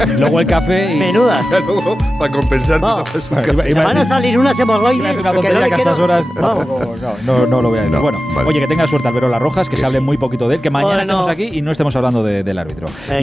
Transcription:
0.00 0.10 C#4 soft
0.04 3.45 B2 medium
0.04 3.45 A3 medium
0.04 3.46 D4 medium
0.04 closed hi-hat soft
0.09 3.47 C#5 medium
0.18 closed hi-hat medium
0.28 closed hi-hat medium
0.39 closed hi-hat medium
0.50 0.95 F#5 loud
0.50 kick loud
0.50 closed hi-hat medium
0.92 1.78 B5 loud
0.92 closed hi-hat medium
1.35 clap loud
1.35 closed hi-hat medium
1.79 1.99 A5 loud
1.79 closed hi-hat medium
2.00 3.46 A5 loud
2.00 kick loud
2.21 closed hi-hat medium
2.42 kick loud
2.64 kick medium
2.64 closed hi-hat medium
3.07 clap loud
3.07 closed hi-hat medium
3.50 kick medium
3.50 closed hi-hat soft
3.61 closed hi-hat medium
3.71 closed hi-hat medium
3.82 closed hi-hat medium
3.90 7.30 G#2 medium
3.90 7.31 F#3 medium
3.90 7.32 B3 medium
3.90 4.38 G#5 loud
3.95 7.33 A#3 medium
4.36 5.21 C#6 loud
5.22 6.89 B5 loud
7.30 10.97 C3 medium
7.30 11.00 A#3 medium
7.36 11.03 D#4 medium
7.36 11.02 C6 loud
7.40 11.07 D5 medium

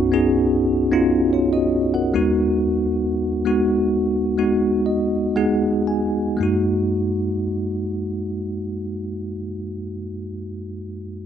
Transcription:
0.00 2.12 B1 medium
0.00 2.12 F#2 medium
0.00 0.12 B3 medium
0.00 0.13 C#4 medium
0.00 0.13 D#4 medium
0.00 1.53 F#4 loud
0.12 0.88 B3 medium
0.12 0.89 C#4 medium
0.12 0.89 D#4 medium
0.12 0.89 G#4 medium
0.92 1.70 B3 medium
0.92 1.70 C#4 medium
0.92 1.70 D#4 medium
0.92 1.33 F4 medium
1.33 1.53 F4 soft
1.33 1.53 C#5 soft
1.53 1.93 F#4 soft
1.53 1.93 D#5 soft
1.94 2.35 A#4 soft
1.94 2.35 F#5 soft
2.14 5.82 D#2 medium
2.14 3.38 G#3 medium
2.14 3.39 B3 medium
2.14 3.39 D#4 medium
2.14 3.39 F#4 medium
3.45 4.33 G#3 medium
3.45 4.33 B3 medium
3.45 4.34 D#4 medium
3.45 4.34 F#4 medium
4.38 5.30 G#3 medium
4.38 5.31 B3 medium
4.38 5.31 D#4 medium
4.38 5.31 F#4 medium
4.86 5.32 D#5 soft
5.36 6.34 G#3 medium
5.36 6.35 B3 medium
5.36 6.35 D#4 medium
5.36 6.35 G#4 medium
5.36 5.83 F#5 soft
5.87 6.36 G#5 soft
6.37 9.36 F#2 medium
6.37 9.33 G#3 medium
6.37 9.35 A#3 medium
6.41 9.37 D#4 soft
6.41 9.39 F#4 medium

